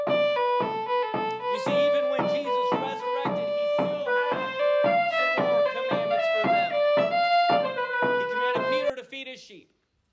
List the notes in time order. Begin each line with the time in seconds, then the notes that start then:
0.07 D5, frame drum
0.34 B4, frame drum
0.60 A4, frame drum
0.88 B4
1.03 A4
1.13 A4, frame drum
1.40 B4, frame drum
1.54 C5
1.66 D5, frame drum
2.19 D5, frame drum
2.45 B4, frame drum
2.72 A4, frame drum
3.01 B4
3.25 D5, frame drum
3.78 frame drum
4.06 B4
4.25 D5
4.31 C5, frame drum
4.58 D5, frame drum
4.84 F5, frame drum
5.12 E5
5.18 D5
5.25 E5
5.38 D5, frame drum
5.65 C5 D5, frame drum
5.91 D5, frame drum
6.11 F5
6.18 E5
6.44 F5, frame drum
6.71 D5, frame drum
6.97 E5, frame drum
7.11 F5
7.49 D5, frame drum
7.62 C5
7.75 B4, frame drum
7.84 C5
7.88 B4
7.93 B4
8.02 frame drum
8.29 B4
8.33 B4
8.54 C5, frame drum
8.58 C5
8.80 D5, frame drum
8.85 D5